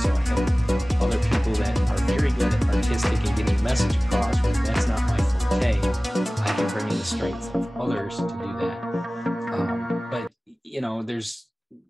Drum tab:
CC |----------------|----------------|----------------|----------------|
RD |x---x---x---x---|x---x---x---x---|x---x---x---x---|x---x---x---x---|
HH |xxoxxxoxxxoxxxox|xxoxxxoxxxoxxxox|xxoxxxoxxxoxxxox|xxoxxxoxxxoxxxox|
SH |xxxxx-xxxxxxxxxx|xxxxx-xxxxxxxxxx|xxxxx-xxxxxxxxxx|xxxxx-xxxxxxxxxx|
CP |------------x---|------------x---|------------x---|------------x---|
T2 |-----o-----o----|-o-----o-----o--|---o-----o-----o|-----o-----o----|
BD |o---o---o---o---|o---o---o---o---|o---o---o---o---|o---o-----------|

CC |x---------------|----------------|
RD |----------------|----------------|
HH |----------------|----------------|
SH |----------------|----------------|
CP |----------------|----------------|
T2 |----------------|----------------|
BD |----------------|----------------|